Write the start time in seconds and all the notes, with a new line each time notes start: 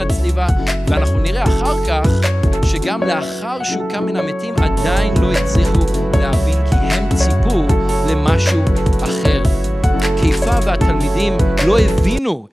Already playing: F#3 C#4 E4 A4
0.09 C#2 E5, kick, open hi-hat
0.29 closed hi-hat
0.48 F#1 F#5, kick, closed hi-hat
0.56 F#3 C#4 E4 A4
0.68 E5, clap, closed hi-hat
0.85 C#2 F#3 C#4 E4 A4, kick, closed hi-hat
0.97 C#5
1.07 F#2, closed hi-hat
1.17 F#1
1.26 closed hi-hat
1.44 F#1 F#3 C#4 E4 A4, kick, closed hi-hat
1.65 A4, open hi-hat
1.85 C#2, closed hi-hat
2.03 F#2 F#3 C#4 E4 A4 B4, kick, closed hi-hat
2.24 C#5, clap, closed hi-hat
2.42 F#1 F#3 C#4 E4 A4, kick, closed hi-hat
2.53 A4, closed hi-hat
2.63 F#1, kick, closed hi-hat
2.69 closed hi-hat
2.76 closed hi-hat
2.81 F#3 C#4 E4 A4, closed hi-hat
3.00 F#3 C#4 E4 B4 C#5
3.21 E5
3.60 F#5
3.68 F#3 C#4 E4 A4
3.80 A4
3.97 F#3 C#4 E4 A4
4.19 C#5
4.55 F#1 C#3 F#3 A3 C#4 E4 F#4 A4, kick, closed hi-hat, impact
4.77 A4 C#5, open hi-hat
4.97 closed hi-hat
5.14 F#1 F#3 C#4 E4 A4 B4, kick, closed hi-hat
5.36 C#5, clap, closed hi-hat
5.45 A1
5.52 F#1 F#3 C#4 E4 A4, kick, closed hi-hat
5.65 A4, closed hi-hat
5.75 F#1, kick, closed hi-hat
5.81 closed hi-hat
5.88 closed hi-hat
5.92 F#3 C#4 E4 A4, closed hi-hat
6.11 F#1 F#3 C#4 E4 A4 C#5, kick, closed hi-hat
6.33 C#2 C#5 E5, kick, open hi-hat
6.52 closed hi-hat
6.72 F#1 F#5, kick, closed hi-hat
6.80 F#3 C#4 E4 A4
6.91 E5, clap, closed hi-hat
7.09 C#2 F#3 C#4 E4 A4, kick, closed hi-hat
7.20 C#5
7.30 F#2, closed hi-hat
7.40 F#1
7.50 closed hi-hat
7.68 F#1 F#3 C#4 E4 A4, kick, closed hi-hat
7.89 A4 C#5, open hi-hat
8.08 C#2, closed hi-hat
8.26 F#2 F#3 C#4 E4 A4 B4, kick, closed hi-hat
8.47 C#5, clap, closed hi-hat
8.65 F#1 F#3 C#4 E4 A4, kick, closed hi-hat
8.76 A4, closed hi-hat
8.86 F#1, kick, closed hi-hat
8.93 closed hi-hat
8.99 closed hi-hat
9.04 F#3 C#4 E4 A4, closed hi-hat
9.23 F#1 F#3 C#4 E4 B4 C#5, kick, closed hi-hat
9.45 F#1 C#5 E5, kick, open hi-hat
9.64 G#1, closed hi-hat
9.74 F#1
9.83 F#1 A4 F#5, kick, closed hi-hat
9.92 F#3 C#4 E4 A4
10.03 A4, clap, closed hi-hat
10.21 F#1 F#3 C#4 E4 A4, kick, closed hi-hat
10.27 closed hi-hat
10.32 clap, closed hi-hat
10.37 closed hi-hat
10.42 C#5, closed hi-hat
10.47 closed hi-hat
10.52 F#1, closed hi-hat
10.57 closed hi-hat
10.62 closed hi-hat
10.79 F#1 F#3 C#4 E4 F#4 A4, kick, closed hi-hat
11.00 A4 C#5, open hi-hat
11.20 closed hi-hat
11.38 F#1 F#3 C#4 E4 A4 B4, kick, closed hi-hat
11.59 C#5, clap, closed hi-hat
11.69 A1
11.76 F#1 F#3 C#4 E4 A4, kick, closed hi-hat
11.88 A4, closed hi-hat
11.98 F#1, kick, closed hi-hat
12.04 closed hi-hat
12.11 closed hi-hat
12.16 F#3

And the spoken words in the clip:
הצליבה, ואנחנו נראה אחר כך שגם לאחר שהוא קם מן המתים עדיין לא הצליחו להבין כי הם ציפו למשהו אחר. קיפה והתלמידים לא הבינו